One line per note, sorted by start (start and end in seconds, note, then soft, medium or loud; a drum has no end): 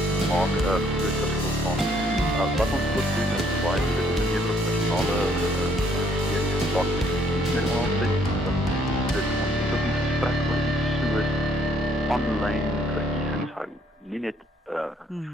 0.00 0.55 G1 medium
0.00 0.58 G2 medium
0.00 0.59 D3 loud
0.00 0.59 G3 loud
0.00 1.35 A4 medium
0.19 snare loud
0.19 open hi-hat medium
0.59 1.75 D1 medium
0.59 1.77 D2 medium
0.59 1.78 A2 medium
0.59 1.78 D3 medium
0.59 kick loud
0.59 open hi-hat medium
0.99 open hi-hat medium
1.39 open hi-hat medium
1.78 2.15 A1 loud
1.78 2.17 A2 medium
1.78 2.18 E3 medium
1.78 2.18 A3 loud
1.78 2.54 F5 loud
1.78 snare loud
1.78 open hi-hat medium
2.18 2.55 D2 medium
2.18 2.57 D3 medium
2.18 2.57 A3 loud
2.18 2.57 D4 loud
2.18 kick loud
2.18 open hi-hat medium
2.55 2.95 D1 medium
2.55 2.96 D2 medium
2.55 2.97 A2 loud
2.55 2.96 D3 loud
2.55 3.35 D5 loud
2.55 kick loud
2.55 open hi-hat medium
2.97 3.35 G1 loud
2.97 3.36 G2 medium
2.97 3.36 D3 loud
2.97 3.37 G3 loud
2.97 open hi-hat medium
3.36 3.74 D1 medium
3.36 3.76 D2 medium
3.36 3.77 A2 loud
3.36 3.77 D3 medium
3.36 3.78 D5 loud
3.36 snare loud
3.36 open hi-hat medium
3.75 4.15 F1 loud
3.75 4.16 F2 medium
3.75 4.16 C3 medium
3.75 4.17 F3 medium
3.75 8.21 A4 medium
3.75 kick loud
3.75 open hi-hat medium
4.17 4.94 A1 medium
4.17 4.97 A2 medium
4.17 4.97 E3 loud
4.17 4.97 A3 loud
4.17 kick loud
4.17 open hi-hat medium
4.57 open hi-hat medium
4.79 snare soft
4.97 5.75 F1 loud
4.97 5.78 F2 medium
4.97 5.78 C3 medium
4.97 5.79 F3 medium
4.97 snare loud
4.97 open hi-hat medium
5.38 open hi-hat medium
5.78 6.97 G1 medium
5.78 7.01 G2 medium
5.78 7.01 D3 medium
5.78 7.01 G3 loud
5.78 kick loud
5.78 open hi-hat medium
6.19 open hi-hat medium
6.60 snare loud
6.60 open hi-hat medium
7.01 7.80 F1 medium
7.01 7.84 F2 medium
7.01 7.84 C3 medium
7.01 7.84 F3 medium
7.01 kick loud
7.01 open hi-hat medium
7.44 snare medium
7.65 snare medium
7.84 8.65 G1 medium
7.84 8.67 G2 medium
7.84 8.67 D3 medium
7.84 8.67 G3 loud
7.84 high tom medium
8.05 high tom medium
8.25 mid tom medium
8.46 mid tom medium
8.67 9.08 C2 medium
8.67 9.09 C3 medium
8.67 9.09 G3 medium
8.67 9.10 C4 medium
8.67 floor tom medium
8.88 floor tom medium
9.09 13.34 D1 medium
9.09 13.39 D2 medium
9.09 13.41 A2 medium
9.09 13.26 D5 medium
9.09 kick medium
9.09 snare medium
9.09 ride bell medium
9.14 13.42 D3 medium